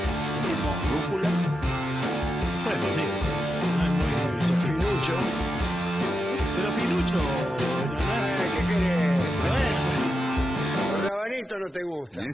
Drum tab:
CC |--------|--------|--------|--------|
RD |xxxxxxxx|xxxxxxxx|xxxxxxxx|xxxxxxxx|
HH |--------|--------|--------|--------|
SD |--o---o-|--o---o-|--o---o-|--o---o-|
T1 |--------|--------|--------|--------|
T2 |--------|--------|--------|--------|
FT |--------|--------|--------|--------|
BD |o--oo---|o--oo---|o--oo---|o--oo---|

CC |--------|--------|x-------|
RD |xxxxxxxx|xxxx----|--------|
HH |--------|--------|-ooooooo|
SD |--o---o-|--o-o---|--o---o-|
T1 |--------|-----o--|--------|
T2 |--------|------o-|--------|
FT |--------|-------o|--------|
BD |o--oo---|o--oo---|o---o---|